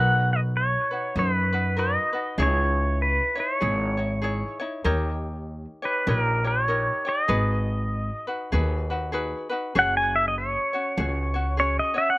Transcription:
Already playing: B1 D#4 F#4 A#4 B4 F#5
0.33 D#5
0.57 C#5
0.91 D#4 F#4 B4
1.16 F#2 D#4 F#4 B4
1.53 D#4 F#4 B4
1.77 D#4 F#4 A#4 B4 D#5
2.13 D#4 F#4 B4
2.38 C#2 D#4 E4 G#4 C#5
2.43 C#5
3.02 B4
3.35 D#4 E4 C#5
3.40 C#5
3.60 G#1 D#4 E4 G#4 C#5
3.97 D#4 E4 C#5
4.22 D#4 E4 G#4 C#5
4.60 D#4 E4 C#5
4.84 D#2 D#4 G4 A#4 C#5
5.82 D#4 G4 B4 C#5
6.07 A#1 D#4 G4 A#4 C#5
6.44 D#4 G4 C#5
6.68 D#4 G4 A#4 C#5
7.05 D#4 G4 C#5 D#5
7.28 G#1 D#4 F#4 G#4 B4
8.27 D#4 F#4 B4
8.52 D#2 D#4 F#4 G#4 B4
8.90 D#4 F#4 B4
9.12 D#4 F#4 G#4 B4
9.50 D#4 F#4 B4
9.75 F#1 C#4 F#4 G#4 C#5 F#5
9.97 G#5
10.16 E5
10.28 D#5
10.38 C#5
10.73 C#4 F#4 C#5
10.97 C#2 C#4 F#4 G#4 C#5
11.34 C#4 F#4 C#5
11.57 C#4 F#4 G#4 C#5
11.79 D#5
11.94 C#4 F#4 C#5 E5
12.10 F#5

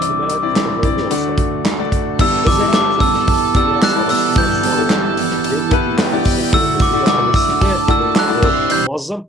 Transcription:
Already playing: C2 C3 E3 G3 C4 D4 E4 D5 D6
0.02 closed hi-hat
0.29 G3 D4 E4, closed hi-hat
0.42 C4 E4 D5
0.55 E3 G3 D4 E4, snare, clap, closed hi-hat
0.83 C4 E4 D5, kick, closed hi-hat
0.97 snare
1.10 D2 D3 A3 D4 F#4 D5, closed hi-hat
1.38 kick, closed hi-hat
1.64 D3 A3 D4 F#4, snare, clap, closed hi-hat
1.78 A3 F#4 D5
1.92 kick, closed hi-hat
2.19 G1 G2 D3 E3 G3 B3 E4 G4 A4 D5 A5 E6, kick, crash
2.46 E3 G3 B3 E4 D6, kick, hi-hat pedal, open hi-hat
2.60 B3 E4 G4 D5
2.68 E5
2.72 E3 G3 B3 E4 D6, snare, clap, hi-hat pedal, open hi-hat
3.00 E3 G3 B3 E4 E6, kick, hi-hat pedal, open hi-hat
3.14 snare
3.27 kick, hi-hat pedal, open hi-hat
3.55 B3 E4 G4 D5 E6, kick, hi-hat pedal, open hi-hat
3.82 E3 G3 B3 E4 F#6, snare, clap, hi-hat pedal, open hi-hat
3.96 B3 E4 G4 D5
4.09 E3 G3 B3 E4 E6, hi-hat pedal, open hi-hat
4.36 G1 G2 D3 E3 G3 B3 E4 G4 D5 G6, kick, hi-hat pedal, open hi-hat
4.63 E3 G3 B3 E4, hi-hat pedal, open hi-hat
4.77 B3 E4 G4 A4
4.90 E3 G3 B3 E4, snare, clap, hi-hat pedal, open hi-hat
5.17 E3 G3 B3 E4, hi-hat pedal, open hi-hat
5.31 snare
5.44 hi-hat pedal, open hi-hat
5.71 B3 E4 G4 B4, kick, hi-hat pedal, open hi-hat
5.98 E3 G3 B3 E4 G4 G5, snare, clap, hi-hat pedal, open hi-hat
6.12 B3 E4 G4 D5
6.25 E3 G3 B3 E4, kick, hi-hat pedal, open hi-hat
6.53 D2 D3 F#3 A3 D4 E4 F#4 D5 F#5 E6, kick, hi-hat pedal, open hi-hat
6.79 A3 D4 E4 D6, kick, hi-hat pedal, open hi-hat
6.93 A3 E4 F#4 D5
7.06 F#3 A3 D4 E4 D6, snare, clap, hi-hat pedal, open hi-hat
7.34 A3 D4 E4 E6, kick, hi-hat pedal, open hi-hat
7.48 snare
7.61 A4 A5, kick, hi-hat pedal, open hi-hat
7.88 A3 E4 F#4 D5 E6, kick, hi-hat pedal, open hi-hat
8.15 F#3 A3 D4 E4 F#6, snare, clap, hi-hat pedal, open hi-hat
8.28 A3 E4 F#4 D5
8.41 C2 C3 G3 C4 D4 E4 G4 C5 D5 C6 E6, kick, crash
8.70 C3 E3 G3 D4 E4 G6, hi-hat pedal, open hi-hat

